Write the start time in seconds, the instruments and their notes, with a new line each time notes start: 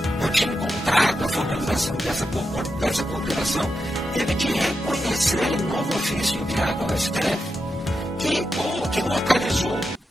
Already playing: tine electric piano E3 G#3 B3 D#4 G#4, analog polysynth G#3 E4 B4, analog synth pad E5 G#5
0.04 double bass E1, tine electric piano E3 G#3 B3 D#4 G#4, kick, closed hi-hat
0.36 tine electric piano E3 G#3 B3 D#4 G#4, closed hi-hat
0.55 double bass E2
0.69 tine electric piano E3 G#3 B3 D#4 G#4, snare, closed hi-hat, tambourine
0.87 double bass E1
1.02 tine electric piano E3 G#3 B3 D#4 G#4, closed hi-hat
1.20 double bass F#1
1.34 tine electric piano E3 G#3 B3 D#4 G#4, closed hi-hat
1.67 double bass G#1, tine electric piano B3 G#4, kick, closed hi-hat
1.85 tine electric piano D#4 B4
2.00 tine electric piano E4 C#5, snare, closed hi-hat, tambourine
2.18 double bass B1, tine electric piano F#4 D#5
2.32 double bass C#2, tine electric piano E3 G#3 B3 C#4 G#4, analog polysynth G#3 E4 C#5, analog synth pad C#5 B5, kick, open hi-hat
2.51 double bass C2
2.65 double bass C#2, closed hi-hat
2.97 double bass C#2, tine electric piano E3 G#3 B3 C#4 G#4, closed hi-hat
3.30 double bass C#3, tine electric piano E3 G#3 B3 C#4 G#4, snare, closed hi-hat, tambourine
3.63 tine electric piano E3 G#3 B3 C#4 G#4, kick, closed hi-hat
3.81 double bass C#2
3.95 tine electric piano E3 G#3 B3 C#4 G#4, closed hi-hat
4.28 double bass E2, tine electric piano E3 G#3 B3 C#4 G#4, kick, closed hi-hat
4.60 double bass C#2, tine electric piano E3 G#3 B3 C#4 G#4, snare, closed hi-hat, tambourine
4.93 double bass C2, tine electric piano E3 G#3 B3 C#4 G#4, open hi-hat
5.25 double bass C#2, tine electric piano E3 G#3 B3 C#4 G#4, kick, closed hi-hat
5.58 tine electric piano E3 G#3 B3 C#4 G#4, closed hi-hat
5.77 double bass C#3
5.91 tine electric piano E3 G#3 B3 C#4 G#4, snare, closed hi-hat, tambourine
6.10 double bass C#2
6.23 tine electric piano E3 G#3 B3 C#4 G#4, closed hi-hat
6.42 double bass E2
6.56 tine electric piano E3 G#3 B3 C#4 G#4, kick, closed hi-hat
6.89 double bass F#2, tine electric piano E3 G#3 B3 C#4 G#4, kick, closed hi-hat
7.22 snare, closed hi-hat, tambourine
7.40 double bass G#2, tine electric piano F#5
7.54 double bass E1, tine electric piano G#4 E5, closed hi-hat
7.72 double bass F1, tine electric piano E4 C#5
7.86 double bass F#1, tine electric piano F#3 A3 C#4 E4 A4, analog polysynth F#3 E4 B4, analog synth pad A4 F#5, kick, closed hi-hat
8.19 double bass F#1, tine electric piano F#3 A3 C#4 E4 A4, closed hi-hat
8.51 double bass F#2, tine electric piano F#3 A3 C#4 E4 A4, snare, closed hi-hat, tambourine
8.84 tine electric piano F#3 A3 C#4 E4 A4, kick, closed hi-hat
9.03 double bass F#1
9.17 tine electric piano F#3 A3 C#4 E4 A4, closed hi-hat
9.49 double bass A1, tine electric piano F#3 A3 C#4 E4 A4, kick, closed hi-hat
9.82 double bass F#1, tine electric piano F#3 A3 C#4 E4 A4, snare, closed hi-hat, tambourine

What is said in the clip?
não tinha encontrado a formalização dessa, dessa cooperação, teve de reconhecer em novo ofício enviado ao STF que, ou, que localizou,